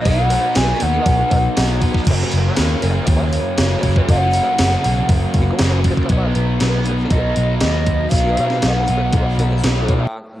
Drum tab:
CC |----------------|x---------------|----------------|----------------|
HH |o-o-o-o-o-o-o-o-|--o-o-o-o-o-o-o-|o-o-o-o-o-o-o-o-|o-o-o-o-o-o-o-o-|
SD |----o-------o---|----o-------o---|----o-------o---|----o-------o---|
BD |o-------o-o---oo|o-------o-----oo|o-------o-o---oo|o-------o-----o-|

CC |----------------|
HH |o-o-o-o-o-o-o-o-|
SD |---oo-------o---|
BD |o-------o-----o-|